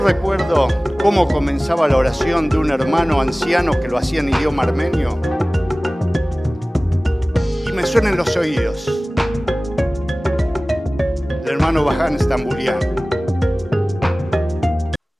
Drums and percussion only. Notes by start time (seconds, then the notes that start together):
0.08 kick, low conga, shaker
0.25 shaker
0.39 high conga, shaker
0.55 cross-stick, shaker
0.69 kick, shaker
0.85 cross-stick, high conga, shaker
0.99 cross-stick, shaker
1.16 shaker
1.29 kick, shaker
1.47 shaker
1.60 high conga
1.77 shaker
1.90 kick, high conga, low conga, shaker
2.07 high conga, shaker
2.20 cross-stick, shaker
2.37 shaker
2.51 kick, low conga, shaker
2.67 shaker
2.81 high conga, shaker
2.97 cross-stick, shaker
3.11 kick, shaker
3.28 cross-stick, high conga, shaker
3.42 cross-stick, shaker
3.59 shaker
3.72 kick, shaker
3.89 shaker
4.03 high conga
4.19 shaker
4.33 clap, high conga, low conga, shaker
4.49 high conga, shaker
4.63 cross-stick, shaker
4.80 shaker
4.93 kick, low conga, shaker
5.10 shaker
5.23 high conga, shaker
5.40 cross-stick, shaker
5.54 kick, shaker
5.70 cross-stick, high conga, shaker
5.84 cross-stick, shaker
6.01 shaker
6.14 kick, high tom, shaker
6.31 high tom, shaker
6.44 mid tom, high conga, shaker
6.62 mid tom, shaker
6.75 kick, mid tom, high conga, low conga, shaker
6.92 mid tom, high conga, shaker
7.05 floor tom, shaker
7.22 floor tom, shaker
7.36 kick, crash, low conga, shaker
7.52 shaker
7.66 high conga, shaker
7.82 cross-stick, shaker
7.96 kick, shaker
8.12 cross-stick, high conga, shaker
8.26 cross-stick, low conga, shaker
8.43 shaker
8.56 kick, shaker
8.74 shaker
8.87 high conga
9.04 shaker
9.17 clap, high conga, low conga, shaker
9.34 high conga, shaker
9.47 cross-stick, shaker
9.64 shaker
9.78 kick, low conga, shaker
9.95 shaker
10.08 high conga, shaker
10.25 cross-stick, shaker
10.39 kick, shaker
10.55 cross-stick, high conga, shaker
10.69 low conga, shaker
10.86 shaker
10.99 kick, shaker
11.16 shaker
11.30 high conga
11.47 shaker
11.60 kick, clap, high conga, low conga, shaker
11.76 high conga, shaker
11.90 cross-stick, shaker
12.07 shaker
12.20 kick, low conga, shaker
12.37 shaker
12.51 high conga, shaker
12.67 cross-stick, shaker
12.81 kick, shaker
12.97 cross-stick, high conga, shaker
13.11 cross-stick, low conga, shaker
13.28 shaker
13.41 kick, shaker
13.59 shaker
13.72 high conga
13.89 shaker
14.02 clap, high conga, low conga, shaker
14.19 high conga, shaker
14.32 cross-stick, shaker
14.49 shaker
14.63 low conga, shaker
14.80 shaker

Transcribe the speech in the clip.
recuerdo cómo comenzaba la oración de un hermano anciano que lo hacía en idioma armenio. Y me suenan los oídos el hermano Bajan Stambulian.